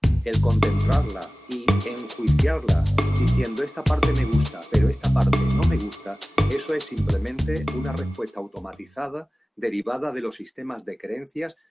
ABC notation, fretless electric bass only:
X:1
M:4/4
L:1/16
Q:"Swing 16ths" 1/4=102
K:Dmix
V:1 name="Fretless electric bass" clef=bass
G,,, z G,,,4 B,,, z4 G,, z3 D,, | z2 G,,,4 B,,, z4 B,,, z D,, z2 | C,, z C,,4 E,, z4 G,,, z3 G,,, | z2 D,,4 F,, z4 F,, z C,, z2 |]